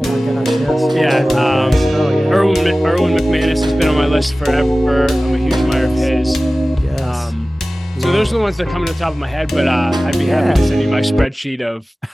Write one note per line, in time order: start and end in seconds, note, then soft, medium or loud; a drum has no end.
0.00 0.64 A#3 medium
0.00 0.64 C4 medium
0.00 hi-hat pedal medium
0.00 ride medium
0.04 0.65 A#2 medium
0.04 0.43 F#3 medium
0.04 0.43 C4 medium
0.04 0.43 F4 medium
0.04 0.44 G#4 medium
0.04 kick soft
0.46 0.57 A#4 medium
0.46 snare medium
0.46 ride medium
0.67 1.28 C3 medium
0.67 1.10 D#4 medium
0.67 1.10 F#4 medium
0.67 1.11 A#4 medium
0.67 kick soft
0.88 snare soft
1.09 1.74 D#4 medium
1.09 1.73 F#4 medium
1.09 1.69 C5 loud
1.09 snare soft
1.30 1.50 A#2 medium
1.30 kick soft
1.30 hi-hat pedal medium
1.30 ride medium
1.51 1.72 G#2 medium
1.72 1.92 F#2 medium
1.72 2.96 D#4 medium
1.72 2.95 F#4 medium
1.72 2.95 A#4 medium
1.72 kick medium
1.72 crash medium
1.93 2.54 G#2 medium
2.55 3.17 F2 medium
2.55 kick soft
2.55 hi-hat pedal medium
2.55 ride medium
2.97 4.21 C4 medium
2.97 4.22 D#4 medium
2.97 4.21 G#4 medium
2.97 ride soft
3.18 3.80 A#1 medium
3.18 kick soft
3.18 ride medium
3.40 snare soft
3.61 snare soft
3.81 4.43 C2 medium
3.81 4.20 F#3 medium
3.81 4.21 C4 medium
3.81 4.21 F4 medium
3.81 kick soft
3.81 hi-hat pedal medium
3.81 ride medium
4.24 ride soft
4.45 5.06 A1 medium
4.45 5.52 C4 medium
4.45 5.07 F#4 medium
4.45 5.11 A4 medium
4.45 kick soft
4.45 ride medium
5.08 5.70 B1 medium
5.08 5.47 F#4 medium
5.08 kick soft
5.08 hi-hat pedal medium
5.08 ride medium
5.51 5.70 F#3 medium
5.51 5.70 C4 medium
5.51 6.74 C4 medium
5.51 5.70 D#4 medium
5.51 6.74 D#4 medium
5.51 6.31 F#4 medium
5.51 snare medium
5.51 ride soft
5.72 6.33 C2 medium
5.72 kick soft
5.72 ride medium
6.35 6.96 D2 medium
6.35 kick soft
6.35 hi-hat pedal medium
6.35 ride medium
6.77 kick medium
6.97 7.59 D#2 medium
6.97 kick soft
6.97 ride medium
7.61 8.22 F2 medium
7.61 kick soft
7.61 hi-hat pedal medium
7.61 ride medium
8.03 8.22 D#3 medium
8.03 8.22 C#4 medium
8.03 8.22 G4 medium
8.03 8.22 C5 medium
8.03 ride medium
8.24 8.44 C#2 medium
8.24 kick soft
8.44 8.65 A#1 soft
8.65 8.85 G1 medium
8.65 8.85 D#3 medium
8.65 8.85 C#4 medium
8.65 8.85 G4 medium
8.65 8.85 C5 medium
8.87 9.07 D#2 medium
8.87 kick soft
8.87 hi-hat pedal medium
8.87 ride medium
9.07 9.29 C#2 soft
9.28 9.48 A#1 medium
9.49 10.11 F2 medium
9.49 10.73 F3 medium
9.49 10.57 C4 medium
9.49 10.10 D#4 medium
9.49 kick soft
9.49 ride medium
9.92 10.11 F3 medium
9.92 10.11 C4 medium
9.92 10.11 D#4 medium
9.92 10.12 G#4 medium
9.92 snare medium
10.13 10.74 G2 medium
10.13 10.57 F4 medium
10.13 kick soft
10.13 hi-hat pedal medium
10.13 ride medium
10.55 11.26 C4 medium
10.55 11.19 D#4 medium
10.55 11.21 G#4 medium
10.55 kick medium
10.55 crash medium
10.74 11.26 G#2 medium
11.18 11.26 F3 medium
11.18 11.26 C4 medium
11.18 11.26 D#4 medium
11.18 11.26 G#4 medium
11.18 11.26 A#4 medium
11.18 kick medium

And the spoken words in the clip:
Oh my gosh, yes. Yeah. Um, oh yeah. Erwin Erwin McManus has been on my list forever. I'm a huge admirer yes. of his. Yes. Um, so those it. are the ones that come to the top of my head, but uh, I'd be happy yeah. to send you my spreadsheet of,